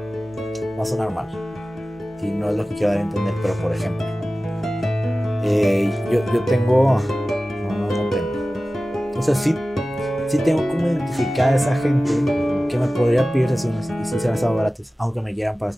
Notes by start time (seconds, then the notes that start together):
Already playing: A2 A3 E4 D5
0.14 A4
0.37 E4 C#5
0.62 A4
0.84 E4
1.10 E3
1.33 A3
1.55 E3
1.77 E4
2.00 A4
2.23 E4
2.46 A4
2.70 E4
2.94 E3
3.16 A2 C5
3.36 A3
3.58 E3
3.79 E4 D5
4.00 F4 E5
4.22 E4
4.44 E3
4.63 E4 F5
4.83 A2 E5
5.03 B3
5.24 A3
5.44 F4
5.63 G4 D5
5.85 F4
6.05 A3
6.26 F4 C5
6.47 G#2 B4
6.69 D4
6.88 G#3
7.09 F4 C5
7.29 G#4 D5
7.50 F4
7.70 G#3
7.89 F4 C5
8.11 G#3 B4
8.34 D4
8.55 G#3
8.74 F4
8.94 G#4
9.15 F4
9.35 G#3
9.56 F4
9.77 C#3 C#5
9.97 A3
10.18 C#4
10.38 E4 D5
10.57 F#4 E5
10.79 E4
10.99 C#4
11.18 E4 F#5
11.39 D3 F5
11.61 A3
11.83 D4
12.05 F4
12.27 G#4 D5
12.49 F4
12.71 D4
12.95 F4 C#5
13.18 E3 C#5
13.42 G#3
13.64 E4
13.89 G#3
14.12 A3 B4
14.35 E4
14.57 G#3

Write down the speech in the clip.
va a sonar mal. Y no es lo que quiero dar a entender, pero por ejemplo, eh, yo, yo tengo no, no, no tengo. O sea, sí, sí tengo como identificar a esa gente que me podría pedir sesiones y si se las hago gratis, aunque me quieran para